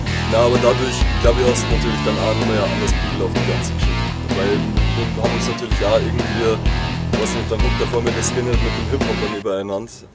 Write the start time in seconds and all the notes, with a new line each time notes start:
0.06 E1 E2, open hi-hat
0.31 open hi-hat
0.53 B1 B2, snare, open hi-hat
0.78 open hi-hat
1.00 E1 E2, kick, open hi-hat
1.25 kick, open hi-hat
1.37 snare
1.46 A1 A2, snare, open hi-hat
1.71 D2 D3, kick, open hi-hat
1.94 open hi-hat
2.18 A1 A2, open hi-hat
2.41 snare, open hi-hat
2.63 A#1 A#2, open hi-hat
2.88 E1 E2, kick, open hi-hat
3.11 E1 E2
3.35 B1 B2, snare, open hi-hat
3.58 E1 E2
3.83 A#1 A#2, kick, open hi-hat
4.06 E1 E2
4.29 E1 E2, snare, open hi-hat
4.53 E1 E2
4.77 A1 A2, kick, open hi-hat
4.99 E1 E2
5.23 A#1 A#2, snare, open hi-hat
5.48 muted picked electric bass stroke, muted distorted electric guitar stroke
5.71 G1 G2, kick, open hi-hat
5.95 E1 E2
6.18 E1 E2, snare, open hi-hat
6.42 E1 E2
6.66 E1 E2, kick, open hi-hat
6.90 E1 E2
7.13 B1 B2, snare, open hi-hat
7.37 E1 E2
7.59 A#1 A#2, kick, open hi-hat
7.83 E1 E2
8.06 E1 E2, snare, open hi-hat
8.30 E1 E2
8.53 A1 A2, kick, open hi-hat
8.77 E1 E2
9.01 A#1 A#2, snare, open hi-hat
9.25 muted distorted electric guitar stroke, muted picked electric bass stroke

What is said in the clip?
na, aber dadurch, glaube ich, hast du natürlich dann auch nochmal ein anderes Bild auf die ganze Geschichte. Weil wir haben uns natürlich auch irgendwie, weiß nicht, dann hockt da vor mir der Skinhead mit dem Hip-Hopper nebeneinander.